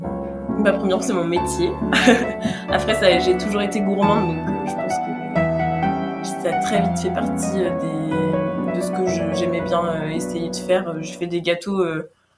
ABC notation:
X:1
M:3/4
L:1/16
Q:1/4=132
K:Bm
V:1 name="Upright piano"
c8 z4 | a6 f2 e4 | d2 e2 f8 | a6 g e f4 |
e2 f2 g6 f2 | ^e6 ^d2 c4 | B2 c3 e d f e d c2 | B12 |]
V:2 name="Upright piano" clef=bass
C,,4 [F,A,C]8 | D,,4 [F,A,D]8 | D,,4 [F,B,D]8 | E,,4 [G,B,D]8 |
E,,4 [G,C]8 | ^E,,4 [^G,B,C]8 | F,,4 [F,B,D]4 [F,,F,^A,E]4 | B,,,4 [F,B,D]8 |]